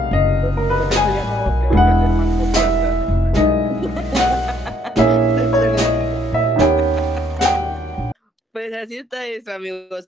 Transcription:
Already playing: C3 A3 B3 D#4 F5 F#5
0.10 F#1 D#5, brush sweep
0.57 A#4
0.70 B4
0.91 snare, hi-hat pedal
0.96 G#5
1.19 A1
1.46 B1
1.70 E1 E3 G#3 B3, brush sweep
1.75 E4 F#5
2.54 E5, snare, hi-hat pedal
3.08 F1
3.33 B1 G#3 D#4 D#5, brush sweep, snare
4.15 F#5, snare, hi-hat pedal
4.70 muted upright bass stroke
4.96 A#1 E3 A#3 C#4 G#4 E5, brush sweep, snare
5.53 C#5
5.77 D#5, snare, hi-hat pedal
6.32 A#2 E5
6.56 D#2 D#3 B3 C#4, brush sweep, snare
6.61 G4 G5
7.39 F#5, snare, hi-hat pedal
7.45 G5
7.98 A#1

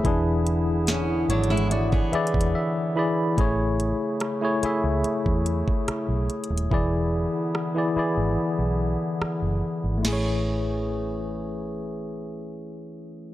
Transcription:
Already playing: E4 G#4
0.04 E1 D3 E3 B3 D4 E4 G#4, kick, closed hi-hat
0.47 closed hi-hat
0.87 E3 C#4, snare, closed hi-hat
1.29 G#1 F#3 D4 C#5, closed hi-hat
1.44 closed hi-hat
1.50 G#3 E4
1.57 closed hi-hat
1.71 F#4 D5, closed hi-hat
1.92 B3 G#4, kick
2.11 E3 E4 G#4 D5 E5, muted fingered electric bass stroke, closed hi-hat
2.27 closed hi-hat
2.34 E1, kick
2.41 closed hi-hat
2.55 E5
2.95 E3 E4 G#4 D5 B5
3.37 A1 C#3 A3 E4 G#4 C#5, kick, closed hi-hat
3.80 closed hi-hat
4.20 cross-stick, closed hi-hat
4.41 A3 E4 G#4 C#5
4.62 A3 E4 G#4 E5, muted fingered electric bass stroke, closed hi-hat
4.84 C#2
5.04 muted fingered electric bass stroke, closed hi-hat
5.26 E2, kick
5.46 closed hi-hat
5.68 kick
5.88 muted fingered electric bass stroke, cross-stick, closed hi-hat
6.09 B1
6.30 closed hi-hat
6.44 closed hi-hat
6.50 D#1
6.58 closed hi-hat
6.70 E1 D3 E3 B3 E4 G#4 D5, kick
7.55 cross-stick
7.75 E3 E4 G#4 D5
7.95 E3 E4 G#4 D5, muted fingered electric bass stroke
8.17 G#1
8.38 muted fingered electric bass stroke
8.59 B1
9.21 muted fingered electric bass stroke, cross-stick
9.42 F#1
9.84 G#1
9.98 A3
10.03 A1 E3 A3 C#4 E4 G#4, snare, crash
10.08 G#4
10.13 C#5

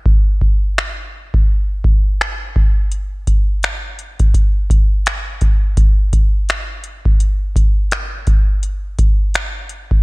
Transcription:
0.06 kick
0.41 kick
0.78 finger snap
1.34 kick
1.84 kick
2.21 finger snap
2.56 kick
2.92 closed hi-hat
3.27 kick, closed hi-hat
3.63 finger snap, closed hi-hat
3.99 closed hi-hat
4.19 kick, closed hi-hat
4.34 kick, closed hi-hat
4.70 kick, closed hi-hat
5.06 finger snap, closed hi-hat
5.41 kick, closed hi-hat
5.77 kick, closed hi-hat
6.13 kick, closed hi-hat
6.49 finger snap, closed hi-hat
6.84 closed hi-hat
7.05 kick
7.20 closed hi-hat
7.56 kick, closed hi-hat
7.91 finger snap, closed hi-hat
8.27 kick, closed hi-hat
8.63 closed hi-hat
8.99 kick, closed hi-hat
9.34 finger snap, closed hi-hat
9.69 closed hi-hat
9.91 kick

